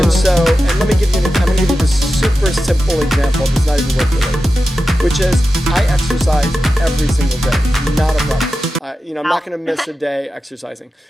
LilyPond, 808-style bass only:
\new Staff \with { instrumentName = "808-style bass" } { \clef bass \time 4/4 \key e \dorian \tempo 4 = 136 r8 fis,,16 fis,,16 r16 fis,,16 fis,,16 fis,,16 r8 fis,,16 fis,,16 r8 fis,,16 fis,,16 | r8 e,,16 e,,16 r16 e,,16 e,,16 e,,16 r8 e,,16 e,,16 r8 e,,16 e,,16 | r8 e,,16 e,,16 r16 e,,16 e,,16 e,,16 r8 e,,16 e,,16 r8 e,,16 e,,16 | r8 e,,16 e,,16 r16 e,,16 e,,16 e,,16 r8 e,,16 e,,16 r8 e,,16 e,,16 |
r8 e,,16 e,,16 r16 e,,16 e,,16 e,,16 r8 e,,16 e,,16 r4 | }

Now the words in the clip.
And so, and let me give you an example. I'm going to give you the super simple example that's not even work related, which is I exercise every single day. Not a problem. I, you know, I'm not going to miss a day exercising.